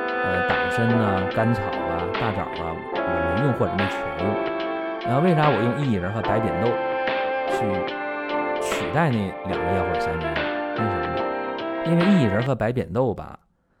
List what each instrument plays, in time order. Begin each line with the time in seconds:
Already playing: upright bass A1, upright piano C3 G3 A3 B3 E4, tenor saxophone B3, string machine G4 A4 A5 C6
0.08 closed hi-hat
0.34 kick
0.50 snare, closed hi-hat
0.88 upright bass B1, upright piano B2 G3 A3, closed hi-hat
0.92 upright piano B3 E4
1.17 closed hi-hat
1.30 tenor saxophone C4, kick, closed hi-hat
1.72 upright piano C3 G3 A3, closed hi-hat
1.77 upright piano B3 E4
1.99 tenor saxophone A3, closed hi-hat
2.14 snare, closed hi-hat
2.40 kick
2.53 upright bass C2, kick, closed hi-hat
2.92 upright piano F3 G3 A3, string machine F3 A4 G5 C#6, kick, closed hi-hat
2.96 upright bass A1, upright piano C4 E4, tenor saxophone C#4
3.03 upright piano C#4
3.37 closed hi-hat
3.65 tenor saxophone F4
3.78 tenor saxophone C#4, snare, closed hi-hat
4.17 upright bass B1, upright piano F3 G3 A3, tenor saxophone E4, closed hi-hat
4.22 upright piano C#4 G4
4.46 kick, closed hi-hat
4.60 closed hi-hat
5.01 tenor saxophone F4, closed hi-hat
5.28 closed hi-hat
5.43 tenor saxophone C#4, snare, closed hi-hat
5.82 upright bass C#2, kick, closed hi-hat
6.23 upright bass D2, upright piano D3 F3 A3, tenor saxophone C4, string machine D4 D5 C6, kick, closed hi-hat
6.28 upright piano C4 E4
6.66 closed hi-hat
6.92 kick
7.07 snare, closed hi-hat
7.45 upright piano D3 A3 F4, closed hi-hat
7.49 upright bass E2, upright piano C4 G4
7.74 closed hi-hat
7.87 tenor saxophone D4, kick, closed hi-hat
8.28 upright piano D3 F3 A3, closed hi-hat
8.33 upright piano C4 D4
8.56 tenor saxophone A3, closed hi-hat
8.71 snare, closed hi-hat
8.98 kick
9.11 upright bass F2, kick, closed hi-hat
9.50 upright bass G1, upright piano A#2 F3 G3, string machine F4 F5 G5 A5, kick, closed hi-hat
9.55 tenor saxophone A#3, upright piano D4 A4
9.94 closed hi-hat
10.21 tenor saxophone E4, closed hi-hat
10.36 tenor saxophone D4, snare, closed hi-hat
10.74 upright bass A1, upright piano F3 G3 A#3, tenor saxophone C4, closed hi-hat
10.79 upright piano A3 F4
11.03 kick, closed hi-hat
11.14 upright piano C3 E3 G3, string machine C5, closed hi-hat
11.18 upright bass C2, upright piano A#3 D4, string machine E4 A#5
11.58 tenor saxophone E4, kick, closed hi-hat
11.85 closed hi-hat
12.00 tenor saxophone E4, snare, closed hi-hat
12.39 upright bass A#1, kick, closed hi-hat